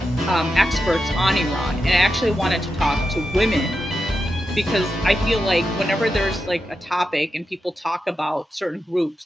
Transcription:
0.00 0.16 B1 medium
0.00 0.14 B2 medium
0.17 0.69 E2 medium
0.17 0.73 E3 medium
0.17 0.73 E4 medium
0.17 snare loud
0.17 open hi-hat medium
0.55 0.75 C#6 medium
0.55 kick medium
0.55 open hi-hat medium
0.72 1.08 D2 loud
0.72 1.11 D3 medium
0.72 1.11 D4 loud
0.72 0.93 B5 loud
0.72 kick loud
0.72 open hi-hat medium
0.93 1.11 C#6 medium
1.11 1.28 B1 medium
1.11 1.27 B2 medium
1.11 1.42 B5 medium
1.11 kick medium
1.11 open hi-hat medium
1.28 1.64 B1 medium
1.28 1.67 B2 medium
1.28 1.67 B3 loud
1.28 snare loud
1.28 open hi-hat medium
1.66 1.83 B1 medium
1.66 kick medium
1.66 open hi-hat medium
1.70 1.83 B2 medium
1.83 2.20 E1 medium
1.83 kick loud
1.83 open hi-hat medium
1.87 2.23 E2 medium
1.87 2.23 E3 loud
2.22 2.40 E1 medium
2.22 2.39 E2 medium
2.22 open hi-hat soft
2.40 2.76 E1 medium
2.40 2.72 E2 medium
2.40 snare loud
2.40 open hi-hat medium
2.79 2.96 A1 medium
2.79 2.97 A2 medium
2.79 2.98 A3 loud
2.79 3.52 D6 loud
2.79 kick medium
2.79 open hi-hat medium
2.97 3.32 E1 medium
2.97 3.28 E2 medium
2.97 kick loud
2.97 open hi-hat medium
3.35 3.51 E1 medium
3.35 3.53 E2 medium
3.35 3.54 E3 loud
3.35 kick medium
3.35 open hi-hat medium
3.52 3.88 E1 medium
3.52 3.84 E2 medium
3.52 3.72 B5 medium
3.52 snare loud
3.52 open hi-hat medium
3.73 3.90 G5 medium
3.90 4.07 G1 medium
3.90 4.09 G2 medium
3.90 4.10 G3 medium
3.90 4.09 B5 medium
3.90 open hi-hat soft
4.09 4.44 E1 medium
4.09 4.41 E2 medium
4.09 4.27 G5 loud
4.09 kick loud
4.09 open hi-hat medium
4.28 4.82 G#5 medium
4.45 4.63 E1 medium
4.45 4.63 E2 medium
4.45 open hi-hat medium
4.64 5.17 A1 medium
4.64 5.21 A2 medium
4.64 5.22 A3 medium
4.64 snare loud
4.64 open hi-hat medium
5.02 kick medium
5.02 open hi-hat medium
5.21 5.73 A1 medium
5.21 5.77 A2 medium
5.21 5.78 A3 loud
5.21 kick loud
5.21 snare medium
5.60 snare medium
5.78 6.13 G1 medium
5.78 6.15 G2 loud
5.78 6.15 G3 loud
5.78 snare medium
5.97 snare medium
6.15 6.32 E1 medium
6.15 6.30 E2 medium
6.15 6.30 B2 medium
6.15 6.31 E3 loud
6.15 6.32 G#5 medium
6.15 kick loud
6.15 crash medium

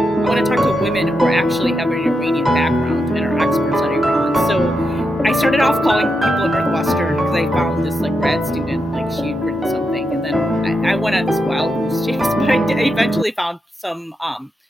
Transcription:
0.00 0.55 E2 medium
0.00 0.61 B2 soft
0.00 0.61 E3 soft
0.00 0.17 G#3 soft
0.00 0.38 E4 soft
0.00 0.61 F#4 medium
0.00 0.61 G#4 soft
0.00 0.26 A4 soft
0.00 0.27 B4 medium
0.00 0.62 F#5 medium
0.00 0.62 G#5 medium
0.00 0.27 A5 medium
0.17 0.51 G#3 soft
0.26 0.57 B4 medium
0.26 0.58 B5 medium
0.38 0.59 E4 soft
0.57 2.43 G#1 medium
0.57 1.18 C#5 medium
0.57 1.21 C#6 medium
0.81 1.14 G#2 soft
1.01 1.35 E3 soft
1.20 1.55 B3 medium
1.20 2.11 B4 medium
1.20 2.11 G#5 medium
1.20 2.14 B5 medium
1.43 1.76 E4 soft
1.63 1.97 B3 soft
1.84 2.18 E4 soft
2.06 2.39 B3 medium
2.26 2.47 E4 medium
2.45 4.32 E2 medium
2.45 3.37 B4 medium
2.45 3.36 G#5 medium
2.45 3.40 B5 medium
2.69 3.02 B2 soft
2.89 3.22 E3 soft
3.10 3.43 G#3 soft
3.31 3.65 D4 medium
3.40 3.71 C#5 medium
3.40 3.72 C#6 medium
3.52 3.86 E4 soft
3.72 4.07 G#4 soft
3.72 4.03 D5 medium
3.72 4.02 B5 medium
3.72 4.04 D6 medium
3.95 4.28 E4 soft
4.03 4.34 E5 medium
4.03 4.36 E6 medium
4.15 4.36 D4 soft
4.35 6.20 A1 medium
4.35 5.27 C#5 medium
4.35 5.27 A5 medium
4.35 5.30 C#6 medium
4.57 4.91 E2 soft
4.78 5.12 E3 soft
4.99 5.33 A3 soft
5.20 5.53 C#4 soft
5.28 5.59 D5 medium
5.28 5.61 D6 medium
5.41 5.74 E4 soft
5.60 5.95 A4 soft
5.60 5.90 E5 medium
5.60 5.90 C#6 soft
5.60 5.92 E6 medium
5.83 6.16 E4 soft
5.90 6.21 F#5 medium
5.90 6.23 F#6 medium
6.03 6.24 C#4 soft
6.21 6.86 G1 medium
6.21 6.53 G5 medium
6.21 6.51 E6 medium
6.21 6.54 G6 medium
6.44 6.78 E3 soft
6.53 6.85 E5 soft
6.53 6.86 E6 medium
6.66 6.85 A3 soft
6.66 6.86 C#4 soft
6.86 7.52 F2 medium
6.86 7.18 D5 medium
6.86 7.18 A5 medium
6.86 7.20 D6 medium
7.09 7.45 D3 soft
7.18 7.51 C#5 soft
7.18 7.53 C#6 medium
7.32 7.52 A3 soft
7.32 7.52 D4 soft
7.52 8.21 E2 soft
7.52 8.19 B4 soft
7.52 8.19 G#5 soft
7.52 8.21 B5 medium
7.77 8.14 E3 soft
8.00 8.21 G#3 soft
8.00 8.22 D4 soft
8.23 10.30 A1 soft
8.23 8.91 B4 soft
8.23 8.91 E5 soft
8.23 8.94 B5 medium
8.47 8.85 E2 soft
8.71 9.09 E3 soft
8.93 9.32 A3 soft
8.93 9.60 A4 soft
8.93 9.60 E5 soft
8.93 9.64 A5 soft
9.18 9.55 C#4 soft
9.42 9.79 E4 soft
9.62 10.02 C#4 soft
9.62 10.29 F#4 soft
9.62 10.29 C#5 soft
9.62 10.32 F#5 medium
9.88 10.25 E4 soft
10.11 10.34 C#4 soft
10.32 12.18 A1 medium
10.32 11.25 E4 soft
10.32 11.25 C5 soft
10.32 11.29 E5 medium
10.50 10.76 A3 soft
10.66 10.91 E3 soft
10.82 11.32 C4 soft
11.13 11.38 A3 soft
11.28 11.54 E3 soft
11.28 11.58 G4 soft
11.28 11.59 G5 medium
11.45 11.94 C4 soft
11.59 12.17 A4 soft
11.59 12.17 E5 soft
11.59 12.21 A5 medium
11.76 12.00 A3 soft
11.91 12.15 E3 soft
12.06 12.22 C4 soft
12.19 13.23 A1 medium
12.19 12.50 D5 medium
12.19 12.49 B5 medium
12.19 12.51 D6 medium
12.37 12.62 G#3 soft
12.51 12.78 E3 soft
12.51 13.11 B4 soft
12.51 13.11 G#5 soft
12.51 13.14 B5 medium
12.68 13.18 D4 soft
13.00 13.23 G#3 soft
13.16 13.23 E3 soft

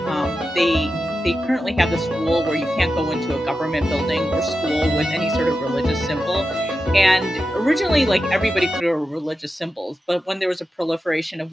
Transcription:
0.00 0.71 F#2 medium
0.06 0.23 F#3 medium
0.06 0.23 C#5 medium
0.06 0.24 C#5 medium
0.06 0.27 C#5 medium
0.23 0.40 A3 medium
0.23 0.39 E5 medium
0.23 0.41 E5 medium
0.23 0.36 E5 medium
0.23 bodhran medium
0.37 0.57 C#4 medium
0.37 0.58 F#5 medium
0.37 0.43 G#5 medium
0.37 bodhran medium
0.41 0.57 F#5 medium
0.41 0.60 F#5 medium
0.57 0.74 A3 medium
0.57 0.75 C#5 medium
0.57 0.73 C#5 medium
0.57 0.77 C#5 medium
0.57 bodhran soft
0.67 bodhran soft
0.74 1.74 G#2 medium
0.74 1.39 E5 medium
0.74 1.43 E5 medium
0.74 bodhran medium
0.92 1.08 E3 medium
1.08 1.25 G#3 medium
1.08 bodhran medium
1.26 1.43 B3 medium
1.26 bodhran medium
1.43 1.60 E4 medium
1.43 bodhran medium
1.60 1.76 B3 medium
1.69 bodhran soft
1.77 2.75 A1 medium
1.77 2.76 A2 medium
1.77 1.93 A4 medium
1.77 1.97 A4 medium
1.77 bodhran medium
1.93 2.10 E3 soft
1.93 2.11 B4 medium
1.93 2.13 B4 medium
1.93 bodhran soft
2.10 2.27 A3 medium
2.10 2.27 C#5 medium
2.10 2.28 C#5 medium
2.27 2.44 C#4 medium
2.27 2.43 E5 medium
2.27 2.44 E5 medium
2.27 bodhran medium
2.45 2.61 E4 medium
2.45 2.61 E5 medium
2.45 2.62 E5 medium
2.45 bodhran medium
2.61 2.78 C#4 medium
2.61 2.78 C#5 medium
2.61 2.84 C#5 medium
2.61 bodhran medium
2.78 3.77 B1 medium
2.78 3.77 B2 medium
2.78 3.11 B4 medium
2.78 bodhran medium
2.82 3.16 B4 medium
2.96 3.12 F#3 medium
2.96 bodhran soft
3.13 3.29 B3 medium
3.13 3.30 A4 medium
3.13 3.33 A4 medium
3.30 3.47 D#4 medium
3.30 3.77 B4 medium
3.30 3.82 B4 medium
3.30 bodhran medium
3.47 3.63 F#4 medium
3.47 bodhran medium
3.64 3.80 D#4 medium
3.73 bodhran soft
3.81 4.79 F#1 medium
3.81 4.80 F#2 medium
3.81 3.99 A4 medium
3.81 4.01 A4 loud
3.81 bodhran medium
3.97 4.15 C#3 medium
3.97 4.14 B4 medium
3.97 4.18 B4 medium
3.97 bodhran soft
4.15 4.31 A3 medium
4.15 4.35 C#5 loud
4.15 4.32 C#5 medium
4.31 4.48 C#4 medium
4.31 4.47 E5 medium
4.31 4.49 E5 loud
4.31 bodhran medium
4.48 4.65 F#4 medium
4.48 4.64 E5 medium
4.48 4.68 E5 loud
4.48 bodhran medium
4.64 4.82 C#4 medium
4.64 4.81 F#5 medium
4.64 4.86 F#5 loud
4.64 bodhran medium
4.75 bodhran soft
4.82 5.81 G#1 medium
4.82 5.82 G#2 medium
4.82 4.98 E5 medium
4.82 5.03 E5 loud
4.82 bodhran medium
4.98 5.17 E3 medium
4.98 5.15 F#5 medium
4.98 5.18 F#5 loud
4.98 bodhran soft
5.16 5.33 G#3 medium
5.16 5.33 E5 medium
5.16 5.36 E5 medium
5.16 bodhran medium
5.33 5.50 B3 medium
5.33 5.65 B4 medium
5.33 5.68 B4 loud
5.33 bodhran medium
5.50 5.67 E4 medium
5.50 bodhran medium
5.67 5.84 B3 medium
5.67 5.83 B4 medium
5.67 5.86 B4 medium
5.67 bodhran medium
5.77 bodhran soft
5.84 6.82 A1 medium
5.84 6.83 A2 medium
5.84 6.00 A4 medium
5.84 6.04 A4 loud
5.84 6.19 A4 medium
5.84 bodhran medium
6.01 6.18 E3 medium
6.01 6.17 B4 medium
6.01 6.22 B4 medium
6.01 bodhran soft
6.17 6.35 A3 medium
6.17 6.33 C#5 medium
6.17 6.36 C#5 medium
6.35 6.52 C#4 medium
6.35 6.50 E5 medium
6.35 6.52 E5 loud
6.35 6.49 E5 medium
6.35 bodhran medium
6.49 6.68 E5 medium
6.49 6.71 E5 medium
6.49 6.53 F#5 medium
6.53 6.70 E4 medium
6.53 6.70 E5 medium
6.69 6.87 C#4 medium
6.69 6.85 C#5 medium
6.69 6.88 C#5 medium
6.69 6.87 C#5 medium
6.69 bodhran medium
6.80 bodhran soft
6.86 7.85 B1 medium
6.86 7.86 B2 medium
6.86 7.18 B4 medium
6.86 7.23 B4 loud
6.86 7.21 B4 medium
6.86 bodhran medium
7.04 7.20 F#3 medium
7.21 7.38 D#4 medium
7.21 7.38 A4 medium
7.21 7.37 A4 medium
7.21 7.39 A4 medium
7.38 7.54 F#4 medium
7.38 7.91 B4 medium
7.38 7.89 B4 medium
7.38 bodhran medium
7.56 7.72 D#4 medium
7.56 bodhran medium
7.73 7.89 F#4 medium
7.73 bodhran medium
7.82 bodhran soft
7.89 8.81 F#1 medium
7.89 8.81 F#2 medium
7.89 8.09 A4 medium
7.89 8.06 A4 medium
7.89 8.05 A4 medium
7.89 bodhran medium
8.06 8.23 C#3 medium
8.06 8.23 B4 medium
8.06 8.22 B4 medium
8.06 8.24 B4 medium
8.06 bodhran soft
8.23 8.39 A3 medium
8.23 8.39 C#5 medium
8.23 8.38 C#5 medium
8.23 8.41 C#5 medium
8.38 8.57 C#4 medium
8.38 8.57 E5 medium
8.38 8.56 E5 medium
8.38 bodhran medium
8.57 8.74 F#4 medium
8.57 8.76 F#5 medium
8.57 8.73 F#5 medium
8.57 8.75 F#5 medium
8.57 bodhran medium
8.73 8.81 C#4 medium
8.73 8.81 C#5 medium
8.73 bodhran medium

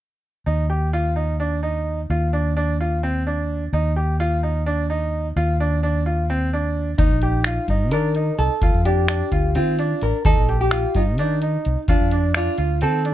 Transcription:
0.46 2.06 D#2 medium
0.46 0.64 D#4 medium
0.70 0.87 G4 medium
0.93 1.11 F4 medium
1.16 1.34 D#4 medium
1.40 1.57 D4 medium
1.63 1.98 D#4 medium
2.10 3.70 D#2 medium
2.10 2.28 F4 medium
2.33 2.51 D4 medium
2.57 2.74 D4 medium
2.81 2.98 F4 medium
3.03 3.21 C4 medium
3.27 3.62 D4 medium
3.73 5.33 D#2 medium
3.73 3.91 D#4 medium
3.96 4.14 G4 medium
4.20 4.38 F4 medium
4.43 4.61 D#4 medium
4.66 4.84 D4 medium
4.90 5.25 D#4 medium
5.36 6.96 D#2 medium
5.36 5.54 F4 medium
5.60 5.78 D4 medium
5.83 6.01 D4 medium
6.06 6.24 F4 medium
6.30 6.47 C4 medium
6.53 6.89 D4 medium
6.98 7.08 D#2 medium
6.98 7.95 D#4 medium
6.98 7.17 D#4 medium
6.98 kick medium
6.98 closed hi-hat medium
7.11 7.58 A#1 medium
7.22 7.40 G4 medium
7.22 closed hi-hat soft
7.44 7.64 F4 medium
7.44 finger snap medium
7.44 closed hi-hat medium
7.68 7.92 G2 medium
7.68 7.87 D#4 medium
7.68 kick medium
7.68 closed hi-hat soft
7.91 8.30 D#3 medium
7.91 8.11 D4 medium
7.91 8.38 A#4 medium
7.91 closed hi-hat medium
8.15 8.51 D#4 medium
8.15 closed hi-hat soft
8.39 8.48 C2 medium
8.39 8.85 A4 medium
8.39 closed hi-hat soft
8.62 8.71 D#2 medium
8.62 8.80 F4 medium
8.62 kick medium
8.62 closed hi-hat medium
8.74 9.21 F2 medium
8.85 9.03 D4 medium
8.85 9.58 G4 medium
8.85 closed hi-hat medium
9.08 9.27 D4 medium
9.08 finger snap medium
9.08 closed hi-hat medium
9.32 9.57 D2 medium
9.32 9.50 F4 medium
9.32 kick medium
9.32 closed hi-hat medium
9.55 9.93 D#3 medium
9.55 9.73 C4 medium
9.55 10.04 F4 medium
9.55 closed hi-hat medium
9.79 10.14 D4 medium
9.79 closed hi-hat soft
10.01 10.12 A1 medium
10.01 10.25 A#4 medium
10.01 closed hi-hat soft
10.25 10.35 D#2 medium
10.25 10.43 D#4 medium
10.25 10.60 A4 medium
10.25 kick medium
10.25 closed hi-hat medium
10.38 10.84 A#1 medium
10.49 10.67 G4 medium
10.49 closed hi-hat soft
10.61 10.97 G4 medium
10.71 10.90 F4 medium
10.71 finger snap medium
10.71 closed hi-hat medium
10.95 11.19 G2 medium
10.95 11.14 D#4 medium
10.95 11.02 F4 medium
10.95 kick medium
10.95 closed hi-hat soft
11.18 11.56 D#3 medium
11.18 11.37 D4 medium
11.18 11.85 D#4 medium
11.18 closed hi-hat medium
11.42 11.78 D#4 medium
11.42 closed hi-hat soft
11.65 11.75 C2 medium
11.65 closed hi-hat soft
11.88 11.98 D#2 medium
11.88 12.37 D4 medium
11.88 12.07 F4 medium
11.88 kick medium
11.88 closed hi-hat medium
12.01 12.47 F2 medium
12.11 12.30 D4 medium
12.11 closed hi-hat soft
12.34 12.53 D4 medium
12.34 12.84 F4 medium
12.34 finger snap medium
12.34 closed hi-hat medium
12.58 12.84 D2 medium
12.58 12.76 F4 medium
12.58 closed hi-hat soft
12.81 13.14 D#3 medium
12.81 13.00 C4 medium
12.81 13.14 A4 medium
12.81 closed hi-hat medium
13.05 13.14 D4 medium
13.05 closed hi-hat medium

